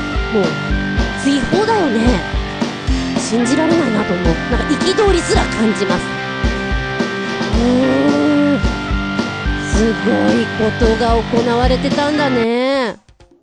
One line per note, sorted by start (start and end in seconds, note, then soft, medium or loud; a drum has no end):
0.00 0.13 G2 loud
0.00 0.14 D3 loud
0.00 0.14 G3 loud
0.00 0.14 F5 medium
0.12 0.41 G2 medium
0.12 0.42 D3 medium
0.12 0.43 G3 loud
0.12 0.16 E5 medium
0.12 kick medium
0.18 0.69 F5 loud
0.42 0.68 G2 medium
0.42 0.69 D3 loud
0.42 0.69 G3 loud
0.42 snare loud
0.42 open hi-hat medium
0.70 0.95 G2 medium
0.70 0.96 D3 loud
0.70 0.97 G3 loud
0.70 2.30 G5 medium
0.70 kick medium
0.97 1.22 G2 loud
0.97 1.23 D3 loud
0.97 1.24 G3 loud
0.97 kick loud
0.97 snare loud
0.97 open hi-hat medium
1.24 1.50 G2 loud
1.24 1.51 D3 medium
1.24 1.51 G3 loud
1.51 1.78 G2 medium
1.51 1.78 D3 medium
1.51 1.78 G3 loud
1.51 snare loud
1.51 open hi-hat medium
1.79 2.05 G2 medium
1.79 2.06 D3 medium
1.79 2.06 G3 medium
2.06 2.33 G2 medium
2.06 2.33 D3 loud
2.06 2.34 G3 loud
2.06 kick loud
2.06 snare loud
2.06 open hi-hat medium
2.33 2.60 G2 medium
2.33 2.60 D3 medium
2.33 2.61 G3 loud
2.33 kick medium
2.60 2.87 G2 medium
2.60 2.87 D3 medium
2.60 2.87 G3 loud
2.60 snare loud
2.60 open hi-hat medium
2.87 3.15 F2 loud
2.87 3.15 C3 loud
2.87 3.16 F3 loud
2.87 kick loud
2.87 crash loud
3.16 3.43 F2 loud
3.16 3.44 C3 loud
3.16 3.44 F3 loud
3.16 snare loud
3.40 3.43 G#4 medium
3.44 3.71 F2 medium
3.44 3.71 C3 loud
3.44 3.72 F3 loud
3.44 3.69 F4 medium
3.44 3.70 A4 loud
3.70 3.98 F2 medium
3.70 3.98 C3 medium
3.70 3.98 F3 medium
3.70 3.96 F4 medium
3.70 3.96 A4 loud
3.70 snare loud
3.70 open hi-hat medium
3.97 4.24 F2 medium
3.97 4.25 C3 medium
3.97 4.25 F3 medium
3.97 4.23 F4 medium
3.97 4.24 A4 loud
4.24 4.51 F2 loud
4.24 4.51 C3 loud
4.24 4.52 F3 loud
4.24 4.50 D4 medium
4.24 4.52 G4 medium
4.24 kick loud
4.24 snare loud
4.24 open hi-hat medium
4.52 4.80 F2 medium
4.52 4.80 C3 medium
4.52 4.81 F3 loud
4.52 4.78 D4 medium
4.52 4.79 G4 medium
4.52 kick medium
4.80 5.06 F2 medium
4.80 5.07 C3 medium
4.80 5.08 F3 medium
4.80 5.05 D4 medium
4.80 5.06 G4 medium
4.80 snare loud
4.80 open hi-hat medium
5.07 5.33 F2 medium
5.07 5.33 C3 loud
5.07 5.34 F3 loud
5.07 5.33 C4 medium
5.07 5.34 F4 medium
5.07 kick medium
5.34 5.61 C3 loud
5.34 5.62 G3 loud
5.34 5.60 C4 medium
5.34 5.62 C4 loud
5.34 5.61 F4 loud
5.34 kick loud
5.34 snare loud
5.34 open hi-hat medium
5.62 5.88 C3 loud
5.62 5.89 G3 loud
5.62 5.89 C4 loud
5.62 5.88 C4 medium
5.62 5.89 F4 medium
5.88 6.15 C3 medium
5.88 6.17 G3 medium
5.88 6.16 C4 medium
5.88 7.49 G4 loud
5.88 snare loud
5.88 open hi-hat medium
6.16 6.42 C3 medium
6.16 6.44 G3 medium
6.16 6.43 C4 loud
6.43 6.70 C3 medium
6.43 6.72 G3 loud
6.43 6.71 C4 loud
6.43 kick loud
6.43 snare loud
6.43 open hi-hat medium
6.71 6.97 C3 medium
6.71 6.99 G3 loud
6.71 6.98 C4 loud
6.71 kick medium
6.98 7.24 C3 medium
6.98 7.26 G3 medium
6.98 7.25 C4 loud
6.98 snare loud
6.98 open hi-hat medium
7.25 7.51 C3 medium
7.25 7.54 G3 loud
7.25 7.52 C4 medium
7.25 snare medium
7.41 snare loud
7.53 7.80 G2 medium
7.53 7.80 D3 loud
7.53 7.82 G3 loud
7.53 kick loud
7.53 snare loud
7.53 open hi-hat medium
7.53 crash loud
7.81 8.08 G2 loud
7.81 8.08 D3 loud
7.81 8.09 G3 loud
7.81 8.08 A#4 loud
8.08 8.35 G2 medium
8.08 8.36 D3 medium
8.08 8.36 G3 loud
8.08 8.88 F5 medium
8.08 snare loud
8.08 open hi-hat medium
8.36 8.62 G2 medium
8.36 8.63 D3 medium
8.36 8.64 G3 loud
8.63 8.91 G2 medium
8.63 8.92 D3 medium
8.63 8.92 G3 loud
8.63 kick loud
8.63 snare loud
8.63 open hi-hat medium
8.88 8.91 E5 medium
8.88 kick medium
8.92 9.18 G2 medium
8.92 9.18 D3 medium
8.92 9.19 G3 loud
8.92 9.45 F5 loud
9.18 9.44 G2 medium
9.18 9.45 D3 loud
9.18 9.45 G3 loud
9.18 snare loud
9.18 open hi-hat medium
9.45 9.71 G2 medium
9.45 9.72 D3 medium
9.45 9.73 G3 loud
9.45 11.05 G5 medium
9.45 kick medium
9.73 9.99 G2 loud
9.73 10.00 D3 loud
9.73 10.00 G3 loud
9.73 kick loud
9.73 snare loud
9.73 open hi-hat medium
10.00 10.26 G2 loud
10.00 10.27 D3 medium
10.00 10.27 G3 loud
10.27 10.53 G2 medium
10.27 10.54 D3 medium
10.27 10.54 G3 medium
10.27 snare loud
10.27 open hi-hat medium
10.54 10.81 G2 medium
10.54 10.81 D3 loud
10.54 10.82 G3 medium
10.82 11.08 G2 medium
10.82 11.08 D3 loud
10.82 11.09 G3 loud
10.82 kick loud
10.82 snare loud
10.82 open hi-hat medium
11.09 11.36 G2 medium
11.09 11.37 D3 loud
11.09 11.37 G3 loud
11.09 kick medium
11.36 11.63 G2 medium
11.36 11.63 D3 loud
11.36 11.63 G3 loud
11.36 snare loud
11.36 open hi-hat medium
11.63 11.90 F2 loud
11.63 11.90 C3 loud
11.63 11.91 F3 loud
11.63 kick loud
11.90 12.17 F2 loud
11.90 12.18 C3 loud
11.90 12.18 F3 loud
11.90 snare loud
11.90 crash loud
12.14 12.17 G#4 medium
12.18 12.44 F2 medium
12.18 12.44 C3 medium
12.18 12.44 F3 loud
12.18 12.44 F4 medium
12.18 12.44 A4 medium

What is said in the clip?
もう、追放だよね。信じられないなと思う。なんか憤りすら感じます。うーん。すごいことが行われてたんだね。